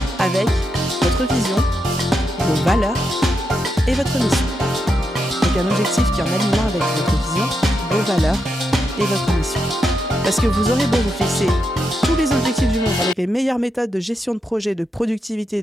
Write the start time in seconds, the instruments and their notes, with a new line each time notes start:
Already playing: string section A#4 F5 D6 F6
0.07 closed hi-hat, tambourine
0.19 slap bass C3, clean electric guitar C5, open hi-hat
0.34 clean electric guitar F4, closed hi-hat, tambourine
0.46 slap bass F2, grand piano G3 C4 D#4 F4 A4, clean electric guitar F4 G4, string section A4 G5 F6, kick, closed hi-hat, tambourine
0.62 closed hi-hat, tambourine
0.74 slap bass F1, clean electric guitar D#4, cross-stick, open hi-hat
0.89 clean electric guitar F4, closed hi-hat, tambourine
1.02 slap bass F2, clean electric guitar F4 D#5, kick, snare, closed hi-hat, tambourine
1.17 closed hi-hat, tambourine
1.29 slap bass F1, grand piano G3 C4 D#4 F4 A4, clean electric guitar F5, open hi-hat
1.44 clean electric guitar A4, cross-stick, closed hi-hat, tambourine
1.57 slap bass F2, clean electric guitar A4 D5, kick, closed hi-hat, tambourine
1.72 closed hi-hat, tambourine
1.85 slap bass F1, clean electric guitar F4, open hi-hat
1.99 clean electric guitar F4, cross-stick, closed hi-hat, tambourine
2.12 slap bass F2, clean electric guitar G4, kick, snare, closed hi-hat, tambourine
2.27 closed hi-hat, tambourine
2.39 slap bass F1, grand piano G3 C4 D#4 F4 A4, clean electric guitar F5, open hi-hat
2.54 clean electric guitar A4, closed hi-hat, tambourine
2.67 slap bass F2, grand piano G3 C4 D#4 F4 A4, clean electric guitar F4 C5, kick, closed hi-hat, tambourine
2.83 closed hi-hat, tambourine
2.95 slap bass F1, clean electric guitar D#4, cross-stick, open hi-hat
3.10 clean electric guitar F4, closed hi-hat, tambourine
3.22 slap bass F2, clean electric guitar F4 A4, kick, snare, closed hi-hat, tambourine
3.38 closed hi-hat, tambourine
3.50 slap bass F1, grand piano G3 C4 D#4 F4 A4, clean electric guitar F5, open hi-hat
3.64 clean electric guitar A4, cross-stick, closed hi-hat, tambourine
3.77 slap bass F2, clean electric guitar A4, kick, closed hi-hat, tambourine
3.92 snare, closed hi-hat, tambourine
4.05 slap bass F1, clean electric guitar F4, open hi-hat
4.19 grand piano G3 C4 D#4 F4 A4, clean electric guitar F4, closed hi-hat, tambourine
4.32 slap bass F2, clean electric guitar G4, kick, snare, closed hi-hat, tambourine
4.48 closed hi-hat, tambourine
4.59 slap bass F1, grand piano G3 C4 D#4 F4 A4, clean electric guitar F5, open hi-hat
4.75 clean electric guitar A4, closed hi-hat, tambourine
4.86 slap bass C2, grand piano F3 C4 D4 D#4 A#4, clean electric guitar C4 G4, string section A#4 F5 D6, kick, closed hi-hat, tambourine
5.03 closed hi-hat, tambourine
5.15 slap bass C3, clean electric guitar A#3, cross-stick, open hi-hat
5.30 clean electric guitar C4, muted slap bass stroke, closed hi-hat, tambourine
5.42 slap bass C2, clean electric guitar C4 D#5, kick, snare, closed hi-hat, tambourine
5.58 closed hi-hat, tambourine
5.69 slap bass C3, grand piano F3 C4 D#4 A#4 D5, clean electric guitar C5, open hi-hat
5.85 clean electric guitar F4, cross-stick, closed hi-hat, tambourine
5.98 slap bass C2, clean electric guitar D#4 D5, kick, closed hi-hat, tambourine
6.12 closed hi-hat, tambourine
6.25 slap bass C3, clean electric guitar C4, open hi-hat
6.40 clean electric guitar C4, cross-stick, closed hi-hat, tambourine
6.53 slap bass C2, clean electric guitar D4, kick, snare, closed hi-hat, tambourine
6.68 closed hi-hat, tambourine
6.80 slap bass C3, grand piano F3 C4 D4 D#4 A#4, clean electric guitar C5, open hi-hat
6.95 clean electric guitar F4, closed hi-hat, tambourine
7.07 slap bass C2, grand piano D#3 F3 C4 D4 A#4, clean electric guitar C4 C5, kick, closed hi-hat, tambourine
7.23 closed hi-hat, tambourine
7.35 slap bass C3, clean electric guitar A#3, open hi-hat
7.50 clean electric guitar C4, muted slap bass stroke, closed hi-hat, tambourine
7.63 slap bass C2, clean electric guitar C4 A#4, kick, snare, closed hi-hat, tambourine
7.78 closed hi-hat, tambourine
7.90 slap bass C3, grand piano F3 C4 D4 D#4 A#4, clean electric guitar C5, open hi-hat
8.05 clean electric guitar F4, closed hi-hat, tambourine
8.18 slap bass C2, clean electric guitar D#4, kick, closed hi-hat, tambourine
8.33 snare, closed hi-hat, tambourine
8.45 slap bass C3, clean electric guitar C4, open hi-hat
8.60 clean electric guitar C4, closed hi-hat, tambourine
8.73 slap bass C2, clean electric guitar D4, kick, snare, closed hi-hat, tambourine
8.88 closed hi-hat, tambourine
9.00 slap bass C3, clean electric guitar C5, open hi-hat
9.15 clean electric guitar F4, closed hi-hat, tambourine
9.27 slap bass F2, grand piano G3 C4 D#4 F4 A4, clean electric guitar F4 G4, string section A4 G5, kick, closed hi-hat, tambourine
9.43 closed hi-hat, tambourine
9.55 slap bass F1, clean electric guitar D#4, cross-stick, open hi-hat
9.70 clean electric guitar F4, muted slap bass stroke, closed hi-hat, tambourine
9.83 slap bass F2, clean electric guitar F4 D#5, kick, snare, closed hi-hat, tambourine
9.98 closed hi-hat, tambourine
10.09 slap bass F1, grand piano G3 C4 D#4 F4 A4, clean electric guitar F5, open hi-hat
10.25 clean electric guitar A4, cross-stick, closed hi-hat, tambourine
10.38 slap bass F2, clean electric guitar A4 D5, kick, closed hi-hat, tambourine
10.53 closed hi-hat, tambourine
10.65 slap bass F1, clean electric guitar F4, open hi-hat
10.80 clean electric guitar F4, cross-stick, closed hi-hat, tambourine
10.92 slap bass F2, clean electric guitar G4, kick, snare, closed hi-hat, tambourine
11.08 closed hi-hat, tambourine
11.20 slap bass F1, grand piano G3 C4 D#4 F4 A4, clean electric guitar F5, open hi-hat
11.35 clean electric guitar A4, closed hi-hat, tambourine
11.48 slap bass F2, grand piano G3 C4 D#4 F4 A4, clean electric guitar F4 C5, kick, closed hi-hat, tambourine
11.63 closed hi-hat, tambourine
11.76 slap bass F1, clean electric guitar D#4, cross-stick, open hi-hat
11.91 clean electric guitar F4, muted slap bass stroke, closed hi-hat, tambourine
12.03 slap bass F2, clean electric guitar F4 D#5, kick, snare, closed hi-hat, tambourine
12.18 closed hi-hat, tambourine
12.30 slap bass F1, grand piano G3 C4 D#4 F4 A4, clean electric guitar F5, snare, open hi-hat
12.45 clean electric guitar A4, cross-stick, closed hi-hat, tambourine
12.58 slap bass F2, clean electric guitar A4, kick, closed hi-hat, tambourine, reverse cymbal
12.73 closed hi-hat, tambourine
12.86 slap bass F1, clean electric guitar F4, open hi-hat
13.00 grand piano G3 C4 D#4 F4 A4, clean electric guitar F4, closed hi-hat, tambourine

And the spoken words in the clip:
avec votre vision, vos valeurs et votre mission. Donc un objectif qui est en alignement avec votre vision, vos valeurs et votre mission. Parce que vous aurez beau vous fixer tous les objectifs du monde avec les meilleures méthodes de gestion de projet, de productivité,